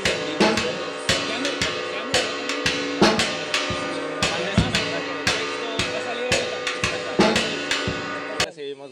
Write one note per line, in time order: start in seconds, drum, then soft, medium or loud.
0.05 kick soft
0.05 hi-hat pedal medium
0.05 ride medium
0.40 snare soft
0.40 ride soft
0.57 kick soft
0.57 ride medium
1.09 kick soft
1.09 hi-hat pedal medium
1.09 ride medium
1.45 ride soft
1.61 kick soft
1.61 ride medium
2.13 kick soft
2.13 hi-hat pedal medium
2.13 ride medium
2.49 ride soft
2.65 kick soft
2.65 ride medium
3.01 snare medium
3.18 kick soft
3.18 hi-hat pedal medium
3.18 ride medium
3.54 ride medium
3.70 kick soft
4.22 kick soft
4.22 hi-hat pedal medium
4.22 ride medium
4.58 kick medium
4.58 ride soft
4.74 kick soft
4.74 ride medium
5.27 kick soft
5.27 hi-hat pedal medium
5.27 ride medium
5.79 kick soft
5.79 ride medium
6.31 kick soft
6.31 hi-hat pedal medium
6.31 ride medium
6.67 ride medium
6.83 kick soft
6.83 ride medium
7.19 snare medium
7.35 kick soft
7.35 hi-hat pedal medium
7.35 ride medium
7.71 ride medium
7.87 kick soft
8.39 kick soft
8.39 hi-hat pedal medium
8.39 ride medium